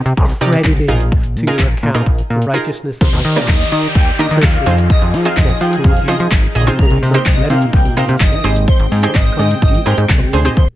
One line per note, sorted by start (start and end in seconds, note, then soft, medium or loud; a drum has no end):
0.00 0.10 A#4 medium
0.00 0.10 C5 medium
0.06 0.13 C3 loud
0.06 closed hi-hat medium
0.17 0.33 C2 loud
0.17 kick loud
0.29 closed hi-hat medium
0.41 0.56 C3 loud
0.41 0.63 D#4 medium
0.41 0.63 G4 medium
0.41 0.64 A#4 medium
0.41 0.64 D5 loud
0.53 closed hi-hat medium
0.64 0.80 C2 loud
0.64 kick loud
0.64 snare medium
0.64 clap loud
0.76 closed hi-hat medium
0.88 1.37 A#1 loud
0.88 1.36 D#4 medium
0.88 1.36 F4 medium
0.88 1.36 G#4 medium
0.88 1.36 A#4 loud
1.00 closed hi-hat medium
1.12 kick loud
1.23 closed hi-hat medium
1.36 1.51 A#2 loud
1.47 1.70 D#4 loud
1.47 1.70 F4 medium
1.47 1.70 G#4 medium
1.47 1.70 A#4 loud
1.47 closed hi-hat medium
1.58 1.75 A#1 medium
1.58 kick loud
1.58 snare medium
1.58 clap loud
1.71 closed hi-hat soft
1.83 1.91 A#2 loud
1.95 2.02 A#2 loud
1.95 2.22 D#4 medium
1.95 2.23 F4 medium
1.95 2.23 G#4 medium
1.95 2.23 A#4 loud
1.95 closed hi-hat medium
2.06 2.22 A#1 loud
2.06 kick loud
2.18 closed hi-hat medium
2.30 2.46 A#2 loud
2.42 closed hi-hat medium
2.54 2.76 D#4 medium
2.54 2.76 F4 medium
2.54 2.76 G#4 medium
2.54 2.76 A#4 medium
3.01 3.09 D#2 loud
3.01 4.65 D#3 medium
3.01 4.65 G4 medium
3.01 3.10 C5 loud
3.01 4.65 D5 medium
3.01 kick loud
3.01 crash loud
3.01 downlifter medium
3.01 shaker medium
3.13 3.21 D#2 loud
3.13 closed hi-hat medium
3.13 shaker medium
3.25 3.40 D#3 loud
3.25 open hi-hat medium
3.25 shaker medium
3.36 3.75 A#3 medium
3.36 3.75 D4 medium
3.36 3.75 D#4 medium
3.36 3.76 G4 medium
3.36 3.76 A#4 medium
3.36 3.46 D5 medium
3.36 closed hi-hat medium
3.36 shaker medium
3.48 3.64 D#2 loud
3.48 3.67 D#5 medium
3.48 kick loud
3.48 snare medium
3.48 clap loud
3.48 clap medium
3.48 shaker medium
3.60 closed hi-hat medium
3.60 shaker medium
3.72 3.87 D#3 loud
3.72 3.81 D#5 medium
3.72 open hi-hat medium
3.72 shaker medium
3.84 closed hi-hat medium
3.84 shaker medium
3.95 4.11 D#2 loud
3.95 4.14 G5 medium
3.95 kick loud
3.95 shaker medium
4.07 closed hi-hat medium
4.07 shaker medium
4.19 4.27 D#3 loud
4.19 4.41 A#3 medium
4.19 4.41 D4 medium
4.19 4.41 D#4 medium
4.19 4.42 G4 medium
4.19 4.42 A#4 medium
4.19 4.28 D#5 medium
4.19 open hi-hat medium
4.19 shaker medium
4.31 4.39 D#3 loud
4.31 closed hi-hat medium
4.31 shaker medium
4.42 4.58 D#2 medium
4.42 4.76 F5 medium
4.42 kick loud
4.42 snare medium
4.42 clap medium
4.42 clap loud
4.42 shaker medium
4.54 closed hi-hat medium
4.54 shaker medium
4.66 4.89 F2 loud
4.66 6.77 F3 medium
4.66 5.13 C4 medium
4.66 5.14 D#4 medium
4.66 8.41 D#4 medium
4.66 5.14 F4 medium
4.66 6.77 G#4 medium
4.66 5.14 G#4 medium
4.66 5.14 C5 medium
4.66 open hi-hat medium
4.66 shaker medium
4.78 closed hi-hat medium
4.78 shaker medium
4.90 4.99 D#5 loud
4.90 kick loud
4.90 shaker medium
5.02 5.15 F2 loud
5.02 closed hi-hat medium
5.02 shaker medium
5.14 5.29 F3 loud
5.14 open hi-hat medium
5.14 shaker medium
5.25 5.64 C4 medium
5.25 5.64 D#4 medium
5.25 5.64 F4 medium
5.25 5.65 G#4 medium
5.25 5.65 C5 medium
5.25 5.35 F5 medium
5.25 closed hi-hat medium
5.25 shaker medium
5.37 5.52 F2 loud
5.37 5.56 D#5 medium
5.37 kick loud
5.37 snare loud
5.37 clap loud
5.37 clap medium
5.37 shaker medium
5.49 closed hi-hat medium
5.49 shaker medium
5.61 5.76 F3 loud
5.61 5.70 G5 medium
5.61 open hi-hat medium
5.61 shaker medium
5.73 closed hi-hat medium
5.73 shaker medium
5.84 6.00 F2 loud
5.84 6.03 F5 medium
5.84 kick loud
5.84 shaker medium
5.97 closed hi-hat medium
5.97 shaker medium
6.08 6.16 F3 loud
6.08 6.30 C4 medium
6.08 6.30 D#4 medium
6.08 6.30 F4 medium
6.08 6.30 G#4 medium
6.08 6.30 C5 medium
6.08 6.17 D#5 medium
6.08 open hi-hat medium
6.08 shaker medium
6.20 6.28 F3 loud
6.20 closed hi-hat medium
6.20 shaker medium
6.31 6.47 G#1 medium
6.31 kick loud
6.31 snare loud
6.31 clap medium
6.31 clap loud
6.31 shaker medium
6.44 closed hi-hat medium
6.44 shaker medium
6.55 6.71 A#1 medium
6.55 6.61 G#4 medium
6.55 6.61 D#5 loud
6.55 open hi-hat medium
6.55 shaker medium
6.67 6.79 C4 medium
6.67 6.79 D#4 medium
6.67 6.79 F4 medium
6.67 6.79 G#4 medium
6.67 6.79 C5 medium
6.67 closed hi-hat medium
6.67 shaker medium
6.79 6.87 C2 loud
6.79 8.43 C3 medium
6.79 8.43 A#3 medium
6.79 6.88 A#4 loud
6.79 kick loud
6.79 shaker medium
6.91 6.98 C2 loud
6.91 closed hi-hat medium
6.91 shaker medium
7.03 7.18 C3 loud
7.03 open hi-hat medium
7.03 shaker medium
7.14 7.53 C4 medium
7.14 7.53 D#4 medium
7.14 7.53 G4 medium
7.14 7.53 A#4 medium
7.14 7.24 C5 medium
7.14 7.54 C5 medium
7.14 closed hi-hat medium
7.14 shaker medium
7.25 7.41 C2 medium
7.25 7.45 D#5 medium
7.25 kick loud
7.25 snare loud
7.25 clap loud
7.25 clap medium
7.25 shaker medium
7.38 closed hi-hat medium
7.38 shaker medium
7.50 7.65 C3 loud
7.50 7.59 F5 medium
7.50 open hi-hat medium
7.50 shaker medium
7.62 closed hi-hat medium
7.62 shaker medium
7.73 7.89 C2 loud
7.73 7.92 G5 medium
7.73 kick loud
7.73 shaker medium
7.85 closed hi-hat medium
7.85 shaker medium
7.97 8.05 C3 loud
7.97 8.19 C4 medium
7.97 8.19 D#4 medium
7.97 8.19 G4 medium
7.97 8.19 A#4 medium
7.97 8.19 C5 medium
7.97 8.06 F5 medium
7.97 open hi-hat medium
7.97 shaker medium
8.09 8.16 C3 loud
8.09 closed hi-hat medium
8.09 shaker medium
8.20 8.36 G1 medium
8.20 8.54 D#5 medium
8.20 kick loud
8.20 snare loud
8.20 clap medium
8.20 clap loud
8.20 shaker medium
8.32 closed hi-hat medium
8.32 shaker medium
8.44 8.67 G#1 loud
8.44 10.55 G#3 medium
8.44 8.91 C4 medium
8.44 10.55 C4 medium
8.44 8.91 D#4 medium
8.44 8.92 G4 medium
8.44 8.92 G#4 medium
8.44 8.92 C5 medium
8.44 10.55 G5 medium
8.44 open hi-hat medium
8.44 shaker medium
8.56 closed hi-hat medium
8.56 shaker medium
8.68 8.77 C5 loud
8.68 kick loud
8.68 shaker medium
8.79 8.87 G#1 loud
8.79 closed hi-hat medium
8.79 shaker medium
8.92 9.07 G#2 loud
8.92 open hi-hat medium
8.92 shaker medium
9.03 9.42 C4 medium
9.03 9.42 D#4 medium
9.03 9.42 G4 medium
9.03 9.42 G#4 medium
9.03 9.13 C5 medium
9.03 9.42 C5 medium
9.03 closed hi-hat medium
9.03 shaker medium
9.14 9.30 G#1 loud
9.14 9.34 D#5 medium
9.14 kick loud
9.14 snare medium
9.14 clap loud
9.14 clap medium
9.14 shaker medium
9.27 closed hi-hat medium
9.27 shaker medium
9.39 9.54 G#2 loud
9.39 9.48 D#5 medium
9.39 open hi-hat medium
9.39 shaker medium
9.51 closed hi-hat medium
9.51 shaker medium
9.62 9.78 G#1 loud
9.62 9.81 D#5 medium
9.62 kick loud
9.62 shaker medium
9.74 closed hi-hat medium
9.74 shaker medium
9.86 9.94 G#2 loud
9.86 10.08 C4 medium
9.86 10.08 D#4 medium
9.86 10.08 G4 medium
9.86 10.08 G#4 medium
9.86 10.08 A#4 medium
9.86 9.95 C5 medium
9.86 open hi-hat medium
9.86 shaker medium
9.98 10.05 G#2 medium
9.98 closed hi-hat medium
9.98 shaker medium
10.09 10.25 C2 medium
10.09 kick loud
10.09 snare medium
10.09 clap medium
10.09 clap loud
10.09 shaker medium
10.22 closed hi-hat medium
10.22 shaker medium
10.33 10.49 D2 loud
10.33 10.39 G#4 medium
10.33 10.39 C5 loud
10.33 open hi-hat medium
10.33 shaker medium
10.45 10.57 C4 medium
10.45 10.57 D#4 medium
10.45 10.57 G4 medium
10.45 10.57 G#4 medium
10.45 10.57 C5 medium
10.45 closed hi-hat medium
10.45 shaker medium
10.57 10.65 D#2 loud
10.57 10.69 D#3 medium
10.57 10.69 G4 medium
10.57 10.66 C5 loud
10.57 10.69 D5 medium
10.57 kick loud
10.57 shaker medium